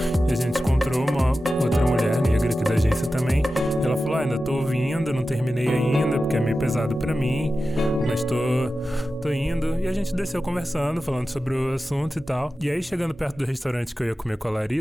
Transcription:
Already playing: E3 B3 F#4 G#4 D5
0.02 shaker
0.14 kick, shaker
0.29 shaker
0.41 shaker
0.55 cross-stick, shaker
0.67 kick, shaker
0.81 cross-stick, shaker
0.93 shaker
1.08 cross-stick, shaker
1.19 kick, shaker
1.34 shaker
1.45 E3 B3 F#4 G#4 C#5, cross-stick, shaker
1.60 shaker
1.72 E3 B3 F#4 G#4 D5, kick, shaker
1.87 shaker
1.99 cross-stick, shaker
2.13 shaker
2.25 kick, shaker
2.39 shaker
2.51 shaker
2.65 cross-stick, shaker
2.77 kick, shaker
2.92 cross-stick, shaker
3.03 shaker
3.18 shaker
3.30 kick, shaker
3.44 cross-stick, shaker
3.55 D3 A3 E4 F#4 C#5, cross-stick, shaker
3.71 shaker
5.66 D3 A3 E4 F#4 B4
5.92 D3 A3 E4 F#4 C#5
7.77 D3 A3 E4 F#4 C#5
7.99 B2 B3
8.04 D4 A4
8.09 C#5

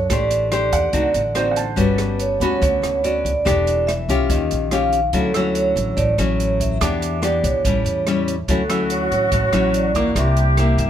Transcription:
Already playing: C#5
0.10 A1 A3 D4 G4 C5 D5, kick, cross-stick, closed hi-hat
0.31 closed hi-hat
0.51 D4 G4 C5, cross-stick, closed hi-hat
0.72 E2 D5 F#5, kick, closed hi-hat
0.93 D2 D3 C4 D#4 F#4, kick, closed hi-hat
1.14 A1, closed hi-hat
1.35 C4 D#4 F#4 C5, cross-stick, closed hi-hat
1.51 F#5
1.56 A5, closed hi-hat
1.76 G1 G3 B3 C#4 F#4 B4, kick, closed hi-hat
1.98 cross-stick, closed hi-hat
2.19 C#5, closed hi-hat
2.40 D2 B3 C#4 F#4 B5, closed hi-hat
2.62 D2 D3 C#5, kick, closed hi-hat
2.82 D2, cross-stick, closed hi-hat
3.04 B3 C#4 F#4 D5, closed hi-hat
3.25 kick, closed hi-hat
3.45 E1 E3 A3 D4 G4 D5, kick, cross-stick, closed hi-hat
3.67 closed hi-hat
3.87 E5, cross-stick, closed hi-hat
4.08 B1 C#4 F4 G4, kick, closed hi-hat
4.30 D#2 D#3 D#5, kick, closed hi-hat
4.51 A#1, closed hi-hat
4.71 C#4 F4 G4 F5, cross-stick, closed hi-hat
4.93 closed hi-hat
5.13 D2 D3 F#3 C#4 E4 A4, kick, closed hi-hat
5.34 F#3 C#4 E4 E6, cross-stick, closed hi-hat
5.55 C#5, closed hi-hat
5.76 A1, closed hi-hat
5.97 A1 A2 D5, kick, closed hi-hat
6.18 A1 F#3 C#4 E4 C#5, cross-stick, closed hi-hat
6.40 closed hi-hat
6.60 E5, kick, closed hi-hat
6.81 E2 E3 B3 D4 G4 D6, kick, cross-stick, closed hi-hat
7.02 closed hi-hat
7.22 B3 D4 G4 D5, cross-stick, closed hi-hat
7.44 A#1 C#5, kick, closed hi-hat
7.65 A1 A2 G3 C#4 E4, kick, closed hi-hat
7.85 E2, closed hi-hat
8.07 G3 C#4 E4, cross-stick, closed hi-hat
8.28 closed hi-hat
8.48 D2 D3 F#3 C#4 E4 F#4 A4, kick, closed hi-hat
8.70 F#3 C#4 E4 E6, cross-stick, closed hi-hat
8.90 C#5, closed hi-hat
9.11 A1 C#5, closed hi-hat
9.32 A1 A2, kick, closed hi-hat
9.52 A1 F#3 C#4 E4, cross-stick, closed hi-hat
9.74 D5, closed hi-hat
9.95 A#3 E4 D6, kick, closed hi-hat
10.15 C2 C3 G4 E5, kick, cross-stick, closed hi-hat
10.37 closed hi-hat
10.57 A#3 E4 E5, cross-stick, closed hi-hat
10.78 G2 E5, kick, closed hi-hat

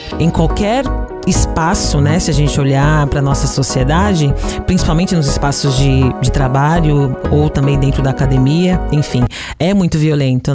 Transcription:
Already playing: D#4 G4 C#5 A#5, reverse cymbal
0.11 G#3 B3 D#4 F#4 A#4 B4 F#5, sub drop
0.29 G#4
0.36 G#1 G#4
0.46 G#3 B3 D#4 F#4 F#5
0.85 G#1 G#3 B3 D#4 F#4
1.10 F#4
1.24 F#4
1.34 G#1 G#3 B3 D#4 G#4 B4
1.59 F#4
1.73 G#3 B3 D#4 F#4 B4
1.84 G#1 D#5
1.97 G#2
2.08 G#3 B3 D#4 F#4
2.33 G#1 G#4
2.46 G#3 B3 D#4 F#4
2.82 G#1 G#3 B3 D#4 F#4
3.07 F#4
3.21 F#4
3.31 G#1 G#3 B3 D#4 G#4 B4
3.56 F#4
3.69 G#3 B3 D#4 F#4 B4
3.80 G#1 D#5
3.94 E2
4.05 G#3 D#4 E4 F#4 G#4 D#5
4.18 A#5
4.30 E1 G#4
4.43 G#3 D#4 E4 F#4
4.79 E1 G#3 D#4 E4 F#4
5.03 F#4
5.17 F#4
5.28 E1 G#3 D#4 E4 G#4 B4
5.53 F#4
5.66 G#3 D#4 E4 F#4 B4
5.77 E1 D#5
5.91 E2
6.02 G#3 D#4 E4 F#4
6.26 E1 G#4
6.40 G#3 D#4 E4 F#4
6.75 E1 G#3 D#4 E4 F#4
7.00 F#4
7.14 F#4
7.25 E2 G#3 D#4 E4 G#4 B4
7.50 F#4
7.63 G#3 D#4 E4 F#4 B4
7.74 E1 D#5
7.88 G#1
7.98 G#3 B3 D#4 F#4 A#4 B4
8.23 G#1 G#4
8.37 G#3 B3 D#4 F#4
8.72 G#1 G#3 B3 D#4 F#4
8.97 D#5
9.11 F#4
9.21 G#1 G#3 B3 D#4 G#4 B4

